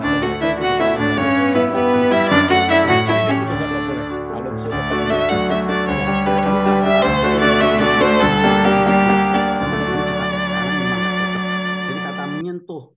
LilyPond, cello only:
\new Staff \with { instrumentName = "Cello" } { \time 6/8 \key d \major \tempo 4. = 102 d'8 fis'8 e'8 fis'8 e'8 d'8 | cis'4 b8 b4 e'8 | d'8 fis'8 e'8 fis'8 e'8 cis'8 | d'4. r4. |
a4. fis4. | g2. | a2. | g4. g4 r8 |
fis2.~ | fis2. | }